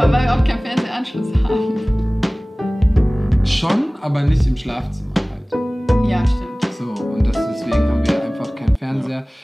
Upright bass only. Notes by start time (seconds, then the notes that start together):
0.04 F1
1.87 A1
2.83 D2
2.97 G1
3.33 F#1
4.28 B1
4.67 muted upright bass stroke
4.80 G1
5.90 A1
7.73 C#2
8.68 F#1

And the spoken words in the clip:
Aber weil wir auch keinen Fernsehanschluss haben. schon, aber nicht im Schlafzimmer halt. Ja, stimmt. So, und das, deswegen haben wir einfach keinen Fernseher.